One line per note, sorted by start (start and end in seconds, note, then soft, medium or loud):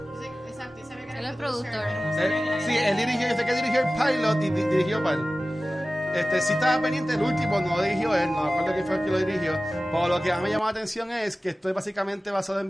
0.00 1.83 D#2 soft
0.00 1.06 A#2 soft
0.00 0.80 C#4 soft
0.00 2.18 D#4 soft
0.00 0.55 F4 soft
0.00 0.30 G4 soft
0.00 0.29 A#4 medium
0.00 0.99 A#4 soft
0.06 3.96 C5 soft
0.31 1.83 G4 soft
0.56 2.47 F4 soft
0.81 1.30 C#4 soft
1.07 1.55 A#2 soft
1.31 1.82 C#4 soft
1.57 1.83 A#2 soft
1.78 4.47 G#2 medium
1.78 2.71 D#5 medium
2.02 3.82 D#3 medium
2.25 3.59 C4 medium
2.48 3.36 F4 soft
2.69 3.14 G#4 medium
2.69 2.95 G#5 medium
2.93 5.61 A#4 medium
2.93 3.18 F#5 medium
3.15 7.05 G#4 medium
3.15 4.06 F5 loud
3.38 5.16 F4 medium
3.60 4.04 C4 medium
3.83 4.26 D#3 medium
4.04 4.93 C4 medium
4.04 4.49 D#5 medium
4.27 4.53 D#3 medium
4.48 7.18 G#2 medium
4.48 4.96 C5 medium
4.72 6.48 D#3 medium
4.95 6.28 C4 soft
4.95 5.41 A#4 medium
5.17 6.05 F4 soft
5.39 5.84 G4 medium
5.39 5.63 C5 medium
5.62 7.19 A#4 medium
5.62 5.86 C#5 medium
5.84 7.19 G4 medium
5.84 6.88 D#5 loud
6.07 9.97 F4 soft
6.29 6.70 C4 medium
6.49 6.91 D#3 medium
6.72 10.59 C4 medium
6.92 7.18 D#3 medium
7.14 9.75 C#2 medium
7.14 8.04 F5 medium
7.36 9.07 G#2 medium
7.58 8.86 G#3 medium
7.79 8.64 D#4 soft
8.00 8.42 G#4 medium
8.00 8.44 G#5 medium
8.22 10.59 C5 medium
8.43 10.59 G#4 medium
8.43 8.68 F5 loud
8.66 10.34 D#4 medium
8.66 8.87 C#5 medium
8.87 9.29 G#3 medium
8.87 9.08 D#5 medium
9.08 9.49 G#2 medium
9.08 9.32 C#5 medium
9.30 10.14 G#3 medium
9.30 9.73 D#5 medium
9.51 9.75 G#2 medium
9.71 10.59 F2 medium
9.71 10.58 C5 medium
9.93 10.59 C3 medium
10.15 10.59 G#3 medium
10.35 10.59 D#4 soft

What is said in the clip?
Yo sé- exacto, yo sabía que era Él el productor. pero no Eh, sabía que la había sí, él dirigió, yo sé que dirigió el pilot y di- dirigió para Este, sí estaba pendiente el último, no dirigió él, no me acuerdo quién fue el que lo dirigió. Pero lo que más me llamó la atención es que esto es básicamente basado en